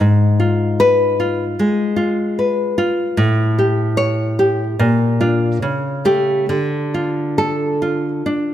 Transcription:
nylon-string guitar
0.00 G#2
0.40 F4
0.80 B4
1.20 F4
1.59 G#3
1.96 F4
2.39 B4
2.78 F4
3.17 A2
3.59 G4
3.97 C#5
4.39 G4
4.79 A#2
5.21 D4 F4
5.62 C#3
6.05 A3 G4
6.49 D3
6.94 F4
7.38 A4
7.82 F4
8.26 D4

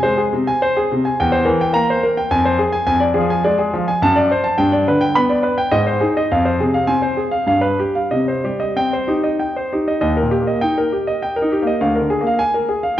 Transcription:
grand piano
0.03 G#3 C5
0.18 G#4
0.33 C3
0.47 G#5
0.62 C5
0.77 G#4
0.92 C3
1.05 G#5
1.20 E2 G5
1.32 C5
1.45 E3 A#4
1.61 G5
1.73 A#3 A#5
1.90 C5
2.03 A#4
2.17 G5
2.31 F2 G#5
2.45 C5
2.59 G#4
2.72 G#5
2.86 F2 G#5
3.00 D5
3.14 F3 G#4
3.30 G#5
3.44 G#3 D5
3.58 G#4
3.73 F3
3.88 G#5
4.02 F#2 A5
4.16 D5
4.31 C5
4.44 A5
4.58 G2 G5
4.72 D5
4.88 D3 B4
5.01 G5
5.15 B3 B5
5.29 D5
5.43 B4
5.58 G5
5.71 G#2 D#5
5.87 C5
6.01 D#4 G#4
6.17 D#5
6.31 F2 F5
6.45 C5
6.60 C3 G#4
6.74 F5
6.87 C4 G#5
7.02 C5
7.17 G#4
7.32 F5
7.47 G2 F5
7.61 B4
7.79 G4
7.95 F5
8.11 C3 D#5
8.28 C5
8.44 G3 G4
8.60 D#5
8.76 C4 G5
8.93 C5
9.08 D#4 G4
9.24 D#5
9.39 G5
9.56 C5
9.72 D#4 G4
9.88 D#5
10.01 D#2 D#5
10.17 A#4
10.22 A#2
10.31 G4
10.41 A#3
10.47 D#5
10.61 D#4 G5
10.78 A#4
10.92 G4
11.07 D#5
11.23 G5
11.36 A#4
11.42 D#4
11.52 G4
11.62 A#3
11.67 D#5
11.81 D2 F5
11.95 A#4
12.01 D3
12.10 G#4
12.21 A#3
12.27 F5
12.39 G#5
12.54 A#4
12.69 G#4
12.83 F5

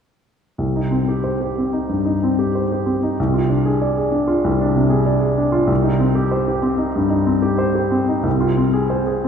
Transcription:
grand piano
0.58 C2
0.76 D#4
0.91 C4
1.08 G4
1.24 C5
1.41 G4
1.58 C4
1.73 D#4
1.89 G2
2.05 D#4
2.23 C4
2.39 G4
2.55 C5
2.72 G4
2.86 C4
3.03 D#4
3.20 C2
3.34 F4
3.50 D4
3.65 G#4
3.82 D5
3.97 G#4
4.12 D4
4.27 F4
4.44 C2
4.61 D4
4.75 C3
4.90 G#4
5.06 D5
5.21 G#4
5.38 D4
5.52 F4
5.67 C2
5.83 D#4
6.00 C4
6.15 G4
6.31 C5
6.48 G4
6.62 C4
6.78 D#4
6.96 G2
7.09 D#4
7.26 C4
7.42 G4
7.58 C5
7.75 G4
7.91 C4
8.09 D#4
8.23 C2
8.40 F4
8.57 C4
8.73 G#4
8.90 C5
9.07 G#4

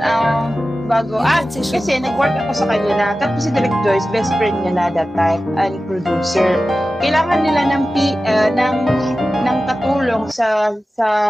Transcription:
grand piano
Already playing: G2 C3 C4 G4 C5 D5 D#5 F5 G5
0.05 C5 D#5
0.21 D2 D5 F5
0.56 F3 B3 F4
1.23 D#2
1.57 G3 C4 D#4
2.06 F5 G#5
2.22 D#2 D#5 G5
2.39 D5 F5
2.56 G3 A#3 D#4 A#4 D5
2.73 C5 D#5
2.90 D#5 G#5
3.22 A#2 D#5 G5
3.54 G3 A#3 D#4 F5 G#5
3.71 G#5 C6
3.88 G5 A#5
4.19 F2 G#5
4.27 G5
4.31 F5 G#5
4.52 F3 G#3 D4
5.15 G2
5.46 D#3 A#3 D#4
6.06 F2 C5 F5
6.37 G#3 C4 F4 C5 D#5
6.53 A#4 D5
6.69 C5 G5
7.00 F2 D5 F5
7.31 G#3 D4 F4 D#5 G5
7.48 G5 A#5
7.64 F5 G#5
7.95 G2 D5 G5
8.27 G3 B3 D4
8.41 B4 D5
8.57 D5 G5
8.72 D5 F5
8.87 C2 C5 D#5
9.18 G3 C4 D#4 D5 F5
9.34 F5 G#5
9.50 D#5 G5
9.82 F2 D5 F5
10.15 G#3 D4

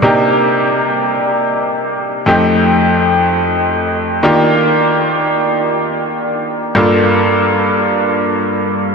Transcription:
grand piano
0.02 C3 A#3 D4 D#4 G4
2.26 F2 A3 C4 D#4 G4
4.23 D#3 A#3 D4 F4 G4
6.75 G2 A#3 D4 F4 A4

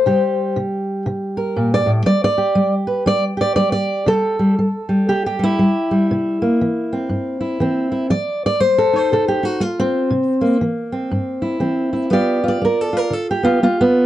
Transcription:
steel-string acoustic guitar
Already playing: C5
0.06 C3 G3 G4
0.56 C3
1.06 C3
1.37 A#4
1.56 A#2
1.74 D5
1.86 A2
2.06 G3 D5
2.24 D5
2.38 G4
2.55 G3
2.87 B4
3.06 G3 D5
3.37 G4 D5
3.56 G3 D5
3.72 D5
4.06 C3 G3 A4
4.39 G3
4.59 G3
4.89 G3
5.08 C3 G4
5.26 G4
5.39 G3
5.43 E4
5.59 G3
5.91 G3
6.11 C3
6.42 A#3
6.61 E3
6.93 C4
7.09 G2
7.41 E4
7.60 E3 C4
7.92 E4
8.10 F3 D5
8.46 D5
8.60 A3 C5
8.78 A4
8.93 D#4 C5
9.12 C3 A4
9.28 G4
9.43 D#4 F#4
9.60 A3 F4
9.79 C4
10.10 C3
10.41 A#3
10.61 E3
10.92 C4
11.11 G2
11.42 E4
11.60 E3 C4
11.93 E4
12.10 G3 B3 F4 G4 D5
12.44 F4
12.48 D5
12.62 B3 A#4
12.81 A4
12.93 F4 A#4
13.10 D3 A4
13.31 G4
13.43 B3 F4
13.63 B3 F4
13.81 B3

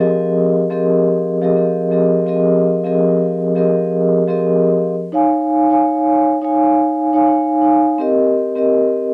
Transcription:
vibraphone
0.00 F3 C4 G4 G#4 A#4 D#5
0.70 F3 C4 G4 G#4 A#4 D#5
1.41 F3 C4 G4 G#4 A#4 D#5
1.55 F3 C4 G4 G#4 A#4 D#5
1.91 F3 C4 G4 G#4 A#4 D#5
2.26 F3 C4 G4 G#4 A#4 D#5
2.84 F3 C4 G4 G#4 A#4 D#5
3.56 F3 C4 G4 G#4 A#4 D#5
4.28 F3 C4 G4 G#4 A#4 D#5
5.12 D#4 C#5 F5 G#5
5.70 D#4 C#5 F5 G#5
6.42 D#4 C#5 F5 G#5
7.13 D#4 C#5 F5 G#5
7.26 D#4 C#5 F5 G#5
7.61 D#4 C#5 F5 G#5
7.98 C4 G4 A#4 D#5
8.55 C4 G4 A#4 D#5

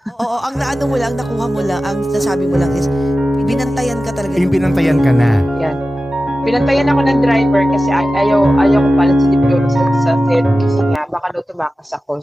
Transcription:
harp
0.55 C#2
0.88 C#4
1.22 G#4
1.57 C#5
1.89 G#4
2.22 C#4
2.54 C#2
2.84 C#4
3.17 A#4
3.52 C#5
3.88 A#4
4.27 C#4
4.63 C#2 C#5
4.82 F4
4.98 C#4 G#5
5.15 F4
5.31 G#5
5.48 F5
5.64 G#5
5.80 C#5
5.97 G#5
6.12 A#5
6.27 C#4 G#5
6.43 C#5
6.59 C#2 C#5
6.74 F#4
6.89 C#4 A#5
7.07 F#4
7.22 A#5
7.38 F#5
7.54 A#5
7.69 C#5
7.84 A#5
7.98 C6
8.14 C#4 A#5
8.30 C#5
8.44 C#2 C#5
8.61 F4
8.77 C#4 G#5
8.93 F4
9.09 G#5
9.25 F5
9.42 A#2 C#5
9.58 F4
9.75 C#4 A#5
9.93 F4
10.10 A#5
10.27 F5
10.44 G#2 C#5
10.61 G#4
10.80 C#4 F5

